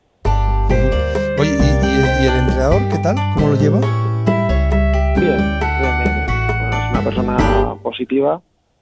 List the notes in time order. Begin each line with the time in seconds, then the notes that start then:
0.25 G1 D3 G3 A#3 D4 G4, high bongo, high conga
0.48 high bongo, high conga
0.69 G3 A#3 D4 G4 C5, high bongo, high conga, claves
0.91 D2 G3 A#3 D4 G4 D5, high bongo, high conga
1.14 G3 C5, muted steel-string acoustic guitar stroke, high bongo, high conga
1.37 G3 A#4 D5, high conga, claves
1.59 C2 D3 G3 A#3 D4 G4, high bongo, low bongo, high conga
1.82 A#3 C4 D4 G4 D5 G5, high bongo, high conga
2.03 C3 D#3 G3 D4 G4 C5, high bongo, claves
2.26 D4, high bongo, high conga
2.48 D#3 G3 D4 G4, high bongo, high conga
2.70 G2 D#3 G3 D4 G4, high bongo, high conga, claves
2.92 muted steel-string acoustic guitar stroke, high bongo, high conga
3.16 D4, high conga
3.37 A2 C3 D#3 G3 D4 G4 C5, high bongo, low bongo, high conga, claves
3.60 G3 D4 G4, high bongo, high conga
3.82 E3 G3 C#4 E4, high bongo
4.05 high bongo, high conga
4.26 E3 G3 C#4 E4 E5, high bongo, high conga, claves
4.49 C#2 G3 C#4 E4 C#5, high bongo, high conga
4.70 G3 E5, muted steel-string acoustic guitar stroke, high bongo, high conga
4.93 G4, high conga, claves
5.15 D2 E3 G3 C#4 E4 G5, high bongo, low bongo, high conga
5.38 G3 C#4 E4 D5, high bongo, high conga
5.61 D3 A3 D4 F#4 A4 F#5, high bongo, claves
5.83 D4, high bongo, high conga
6.05 D3 A3 D4 F#4, high bongo, high conga
6.27 A1 A3 D4 F#4 F#5, high bongo, high conga, claves
6.49 muted steel-string acoustic guitar stroke, high bongo, high conga
6.72 D4, high conga
6.94 G1 D3 A3 D4 F#4 A4, high bongo, low bongo, high conga, claves
7.16 A3 D4 F#4, high bongo, high conga
7.38 G1 G2 D3 G3 A#3 D4 G4 G5, low bongo, low conga, claves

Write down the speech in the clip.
Uh -huh. Oye, ¿y, y, y el entrenador qué tal? ¿Cómo lo lleva? Bien, bien, bien, bien. Bueno, es una persona positiva,